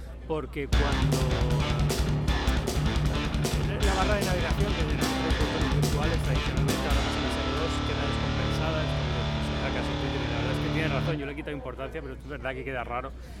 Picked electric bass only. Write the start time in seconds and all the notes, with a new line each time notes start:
0.73 D1
0.93 C2
1.02 D1
1.22 D1
1.32 A1
1.41 D1
1.51 D1
1.61 D2
1.70 D1
1.80 D1
1.89 muted picked electric bass stroke
1.99 D1
2.09 D1
2.28 D1
2.47 C2
2.57 D1
2.76 D1
2.86 A1
2.96 D1
3.06 D1
3.16 D2
3.25 D1
3.35 D1
3.45 muted picked electric bass stroke
3.54 D1
3.64 D1
3.83 D1
4.02 C2
4.12 D1
4.31 D1
4.41 A1
4.51 D1
4.60 D1
4.70 D2
4.81 D1
4.90 D1
5.02 C2
5.30 D1
5.41 D1
5.62 C2
5.72 D1
5.93 D1
6.04 A1
6.14 D1
6.25 D1
6.36 D2
6.47 D1
6.57 D1
6.68 C2
6.91 D1